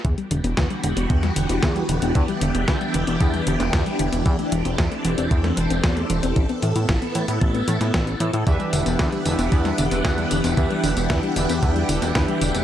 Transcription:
0.04 E2 D3 E3 B3 D4 F#4 G4, kick, closed hi-hat
0.18 G3, closed hi-hat
0.31 E1 D3, closed hi-hat
0.44 E1 B3, closed hi-hat
0.57 E2 D3, kick, snare, closed hi-hat
0.70 G3, closed hi-hat
0.83 E1 D3, closed hi-hat
0.97 E1 B3, closed hi-hat
1.10 E2 D3, kick, closed hi-hat
1.23 G3, snare, closed hi-hat
1.36 E1 D3, closed hi-hat
1.49 E1 B3, closed hi-hat
1.62 E2 D3, kick, snare, closed hi-hat
1.76 G3, closed hi-hat
1.89 E1 D3, closed hi-hat
2.02 E1 B3, closed hi-hat
2.15 E2 D3 E4, kick, closed hi-hat
2.28 G3, closed hi-hat
2.41 E1 D3, closed hi-hat
2.55 E1 B3, closed hi-hat
2.68 E2 D3, kick, snare, closed hi-hat
2.81 G3, closed hi-hat
2.94 E1 D3, closed hi-hat
3.07 E1 B3, closed hi-hat
3.21 E2 D3, kick, closed hi-hat
3.34 G3, closed hi-hat
3.47 E1 D3, closed hi-hat
3.60 E1 B3, snare, closed hi-hat
3.73 E2 D3, kick, snare, closed hi-hat
3.86 G3, closed hi-hat
3.99 E1 D3, closed hi-hat
4.13 E1 B3, closed hi-hat
4.25 E2 E3 C4 A4, kick, closed hi-hat
4.39 A3, closed hi-hat
4.52 E1 E3, closed hi-hat
4.65 E1 C4, closed hi-hat
4.78 E2 E3, kick, snare, closed hi-hat
4.92 A3, closed hi-hat
5.05 E1 E3, closed hi-hat
5.18 E1 C4, closed hi-hat
5.31 E2 E3, kick, closed hi-hat
5.44 A3, snare, closed hi-hat
5.57 E1 E3, closed hi-hat
5.70 E1 C4, closed hi-hat
5.84 E2 E3, kick, snare, closed hi-hat
5.97 A3, closed hi-hat
6.10 E1 E3, closed hi-hat
6.23 E1 C4, closed hi-hat
6.36 A1 E3 B3 E4, kick, closed hi-hat
6.49 B3, closed hi-hat
6.62 A2 E3, closed hi-hat
6.76 A2 E4, closed hi-hat
6.89 A1 E3, kick, snare, closed hi-hat
7.02 B3, closed hi-hat
7.15 A2 E3, closed hi-hat
7.28 A2 E4, closed hi-hat
7.41 A1 E3, kick, closed hi-hat
7.54 B3, closed hi-hat
7.68 A2 E3, closed hi-hat
7.81 A2 E4, snare, closed hi-hat
7.94 A1 E3, kick, snare, closed hi-hat
8.07 B3, closed hi-hat
8.20 A2 E3, closed hi-hat
8.33 A2 E4, closed hi-hat
8.46 E2 D3 E3 B3 D4 G4 B4 E5 F#5, kick, closed hi-hat, tambourine
8.60 G3, closed hi-hat
8.73 E1 D3, closed hi-hat, tambourine
8.86 E1 B3, closed hi-hat, tambourine
8.99 E2 D3, kick, snare, closed hi-hat, tambourine
9.12 G3, closed hi-hat
9.26 E1 D3 E3 D4 G4 B4 E5, closed hi-hat, tambourine
9.39 E1 B3, closed hi-hat, tambourine
9.52 E2 D3, kick, closed hi-hat, tambourine
9.65 G3, snare, closed hi-hat
9.78 E1 D3, closed hi-hat, tambourine
9.91 E1 B3, closed hi-hat, tambourine
10.05 E2 D3, kick, snare, closed hi-hat, tambourine
10.18 G3, closed hi-hat
10.31 E1 D3, closed hi-hat, tambourine
10.44 E1 B3, closed hi-hat, tambourine
10.57 E2 D3 E3 D4 G4 B4 E5, kick, closed hi-hat, tambourine
10.70 G3, closed hi-hat
10.84 E1 D3, closed hi-hat, tambourine
10.97 E1 B3, closed hi-hat, tambourine
11.10 E2 D3, kick, snare, closed hi-hat, tambourine
11.23 G3, closed hi-hat
11.36 E1 D3 E3 D4 G4 B4 E5, closed hi-hat, tambourine
11.49 E1 B3, closed hi-hat, tambourine
11.63 E2 D3, kick, closed hi-hat, tambourine
11.76 G3, closed hi-hat
11.89 E1 D3, closed hi-hat, tambourine
12.02 E1 B3, snare, closed hi-hat, tambourine
12.15 E2 D3, kick, snare, closed hi-hat, tambourine
12.28 G3, closed hi-hat
12.41 E1 D3, closed hi-hat, tambourine
12.55 E1 B3, closed hi-hat, tambourine

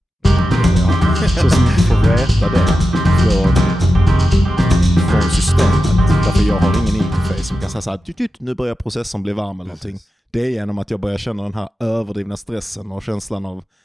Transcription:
0.25 F1 D#3 G3 G#3 G4, muted clean electric guitar stroke, kick, closed hi-hat, shekere
0.38 G#3 C4 G4, high conga
0.50 A#1 D#3 G#3 C4 G4, snare, closed hi-hat, shekere
0.63 F2 F3, kick, closed hi-hat, high conga, shekere
0.76 kick, closed hi-hat, shekere
0.88 D#3 G#3 C4 G4, snare, high conga
1.01 D#2 G#3 C4 G4, closed hi-hat, high conga, low conga, shekere
1.14 muted clean electric guitar stroke, closed hi-hat, shekere
1.27 kick, closed hi-hat, shekere
1.40 F1 G#3 C4 G4, high conga
1.52 D#3 G3 C4 G4, snare, closed hi-hat, high conga, shekere
1.66 closed hi-hat, shekere
1.77 G#1 F3, closed hi-hat, high conga, shekere
1.91 G#3 C4 G4, kick
2.03 D#3 G#3 G4, kick, closed hi-hat, high conga, low conga, shekere
2.17 snare, shekere
2.29 G#1, muted clean electric guitar stroke, kick, closed hi-hat, shekere
2.42 G#3 C4 G4, high conga
2.54 F2 D#3 G#3 C4 G4, snare, closed hi-hat, shekere
2.67 D#2 F3, kick, snare, closed hi-hat, high conga, shekere
2.80 kick, closed hi-hat, shekere
2.93 D#3 G#3 C4 G4, muted fingered electric bass stroke, snare
3.05 F1 D#3 G#3 C4 G4, open hi-hat, high conga, low conga, shekere
3.18 F3, closed hi-hat, shekere
3.30 kick, closed hi-hat, shekere
3.44 C2 G#3 C4 G4, snare, high conga
3.56 D#3 F3 G#3 C4 G4, snare, closed hi-hat, high conga, shekere
3.69 shekere
3.80 F1 F3, closed hi-hat, high conga, shekere
3.95 F1 G#3 C4 G4, kick
4.07 F1 D#3 G#3 C4 G4, kick, closed hi-hat, low conga, shekere
4.19 closed hi-hat, shekere
4.31 F1 G3, kick, snare, closed hi-hat, shekere
4.45 G#3 C4 G4
4.57 A#1 D#3 C4 G4, muted clean electric guitar stroke, snare, closed hi-hat, shekere
4.70 F2 F3, kick, closed hi-hat, high conga, shekere
4.82 kick, closed hi-hat, shekere
4.97 D#3 G#3 C4 G4, snare
5.08 D#2 D#3 G#3 C4 G4, closed hi-hat, high conga, low conga, shekere
5.21 F3, closed hi-hat, shekere
5.33 kick, closed hi-hat, shekere
5.47 F1 G#3 C4 G4
5.58 D#3 G3 G#3 C4 G4, snare, closed hi-hat, high conga, shekere
5.72 snare, closed hi-hat, low conga, shekere
5.84 G#1 F3, closed hi-hat, high conga, shekere
5.98 G#3 C4 G4, kick
6.09 D#3 G#3 C4 G4, kick, closed hi-hat, high conga, low conga, shekere
6.23 shekere
6.35 G#1 G3, kick, snare, closed hi-hat, shekere
6.49 G#3 C4 G4, high conga
6.61 F2 D#3 G#3 C4 G4, snare, closed hi-hat, shekere
6.74 D#2 F3, kick, snare, closed hi-hat, high conga, shekere
6.86 kick, closed hi-hat, shekere
6.99 D#3 G#3 C4 G4, muted fingered electric bass stroke, snare, high conga
7.11 F1 D#3 G#3 C4 G4, open hi-hat, high conga, low conga, shekere
7.24 G3, closed hi-hat, shekere
7.37 kick, snare, shekere
7.50 C2 G#3 C4 G4, high tom, high conga
7.61 D#3 G3 G#3 C4 G4, high conga, shekere
7.75 mid tom, high conga, shekere
7.86 F1 F3, mid tom, shekere
8.01 F1 G#3, low conga
8.13 D#3 G#3 C4 G4, floor tom, low conga, shekere
8.25 kick, low conga, shekere

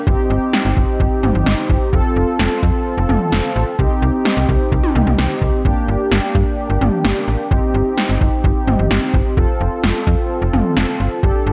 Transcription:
0.07 G1 C4 D#4 G4, kick
0.30 G1
0.53 snare
0.65 G1
0.77 G1, kick
1.00 G1, kick
1.23 G1, mid tom
1.35 G1
1.46 G1, snare
1.70 G1, kick
1.93 F1 C4 F4 A4, kick
2.16 F1
2.39 F1, snare
2.63 F2, kick
2.98 F1
3.09 F1, mid tom
3.32 F1, snare
3.56 A1
3.79 C2 C4 D#4 G4, kick
4.02 C2
4.25 snare
4.37 C2
4.49 C2, kick
4.72 C2, kick
4.83 mid tom
4.95 C2, mid tom
5.07 C2, mid tom
5.19 C2, snare
5.42 C2, kick
5.65 G1 A#3 D4 G4, kick
5.88 G1
6.12 G1, snare
6.35 G2, kick
6.70 G1
6.81 G1, mid tom
7.05 G1, snare
7.28 A1
7.51 G1 C4 D#4 G4, kick
7.74 G1
7.98 snare
8.09 G1
8.21 G1, kick
8.44 G1, kick
8.67 G1, mid tom
8.79 G1
8.91 G1, snare
9.14 G1, kick
9.37 F1 C4 F4 A4, kick
9.61 F1
9.84 F1, snare
10.07 F2, kick
10.42 F1
10.53 F1, mid tom
10.77 F1, snare
11.00 G1
11.23 G1 D4 G4 A4, kick
11.47 G1

